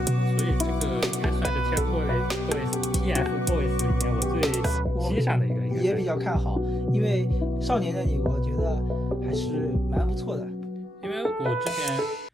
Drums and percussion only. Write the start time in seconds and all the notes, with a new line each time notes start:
0.07 closed hi-hat
0.39 closed hi-hat
0.60 closed hi-hat
0.81 closed hi-hat
1.03 snare
1.13 closed hi-hat
1.24 cross-stick
1.45 closed hi-hat
1.77 closed hi-hat
2.30 snare
2.51 cross-stick, closed hi-hat
2.73 closed hi-hat
2.83 closed hi-hat
2.94 closed hi-hat
3.15 closed hi-hat
3.26 cross-stick
3.47 closed hi-hat
3.79 closed hi-hat
4.01 closed hi-hat
4.22 closed hi-hat
4.43 snare
4.54 closed hi-hat
4.64 cross-stick, open hi-hat
5.07 closed hi-hat
5.50 closed hi-hat
5.71 closed hi-hat
6.03 closed hi-hat
6.35 closed hi-hat
6.56 closed hi-hat
6.77 closed hi-hat
7.20 closed hi-hat
7.41 closed hi-hat
7.48 closed hi-hat
7.55 closed hi-hat
7.62 closed hi-hat
7.84 closed hi-hat
8.26 closed hi-hat
8.47 closed hi-hat
8.90 closed hi-hat
9.11 snare
9.43 closed hi-hat
9.75 closed hi-hat
9.96 kick, snare
11.67 closed hi-hat, crash
11.88 closed hi-hat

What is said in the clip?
所以这个应该算是 TFBOYS Boys TFBOYS 里面我最 欣赏的一个，应该也比较看好，因为《少年的你》我觉得还是蛮不错的。因为我之前